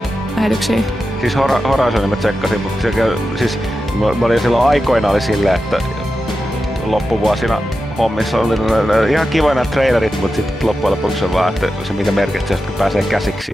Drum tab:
HH |x-x-x-x-x-x-x-x-|x-x-x-x-x-x-x-x-|x-x-x-x-x-x-x-x-|x-x-x-x-x-x-x-x-|
SD |----o-------o---|----o-------o---|----o--o----oo--|----o-------o---|
BD |o------oo-----o-|o------oo-----o-|o------oo-----o-|o------oo-o---o-|

HH |x-x-x-x-x-x-x-x-|x-x-x-x-x-x-x-x-|x-x-x-x-x-x-x-x-|
SD |----o-------o---|----o-------o---|----o-------o---|
BD |o------oo-----o-|o------oo-----o-|o------oo-----o-|